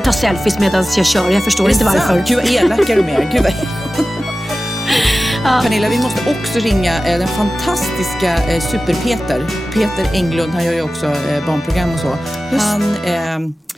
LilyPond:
<<
  \new Staff \with { instrumentName = "Violin" } { \time 3/4 \key e \dorian \tempo 4 = 108 fis''4 a''8 b''8 cis'''4 | a''8 g''8 fis''4 fis''4 | g''4 b''8 cis'''8 d'''4 | cis'''8 b''8 a''4 e''4 |
fis''4 a''4 b''4 | fis''2 r8 a''8 | g''4 e''4 d''4 | e''4 fis''4 e''4 | }
  \new Staff \with { instrumentName = "Felt piano" } { \time 3/4 \key e \dorian d''4 a'4 b'4 | a'8 d''4 cis''4 b'8 | e''4 b'4 cis'4 | a'8 cis''4 b'4 a'8 |
d''4 b'4 cis''4 | b'8 d''4 cis''4 b'8 | cis''8 b'4 a'4 b'8~ | b'8 b'8 d''4 b'4 | }
  \new Staff \with { instrumentName = "Analog synth pad" } { \time 3/4 \key e \dorian << { <d fis''>2.~ | <d fis''>2. | <a e' g''>2.~ | <a e' g''>2. |
<b b' fis''>2.~ | <b b' fis''>2. | r2. | r2. | } \\ { a'2.~ | a'2.~ | a'2.~ | a'2. |
d'2.~ | d'2. | r2. | r2. | } >> }
  \new Staff \with { instrumentName = "Clean electric guitar" } { \time 3/4 \key e \dorian d8 a8 d8 cis'8 fis'4 | d8 a8 d8 cis'8 fis'8 cis'8 | a,8 g8 e8 cis'8 g'8 cis'8 | a,8 g8 e8 cis'8 g'8 cis'8 |
b,8 b8 fis8 d'8 fis'8 d'8 | b,8 b8 fis8 d'8 fis'8 d'8 | e,8 g8 e8 d'8 e'8 d'8 | e,8 g8 e8 d'8 e'8 d'8 | }
  \new Staff \with { instrumentName = "Fingered electric bass" } { \clef bass \time 3/4 \key e \dorian d,2. | d,2. | a,,2. | a,,2. |
b,,2. | b,,2. | e,2. | e,2. | }
  \new DrumStaff \with { instrumentName = "Drums" } \drummode { \time 3/4 <hh bd>4 hh4 hh4 | <hh bd>4 hh4 hh4 | <hh bd>4 hh4 hh4 | <hh bd>4 <hh sn>4 <hh sn>4 |
<hh bd>4 <hh sn>4 <hh sn>4 | <hh bd>4 <hh sn>4 <hh sn>4 | <hh bd>4 hh4 hh4 | <hh bd>4 hh4 hh4 | }
>>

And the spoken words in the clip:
ta selfies medan jag kör. Jag förstår inte varför. sant? Gud vad elaka de är. Gud vad Pernilla, vi måste också ringa eh, den fantastiska eh, Super-Peter. Peter Englund, han gör ju också eh, barnprogram och så. Han eh,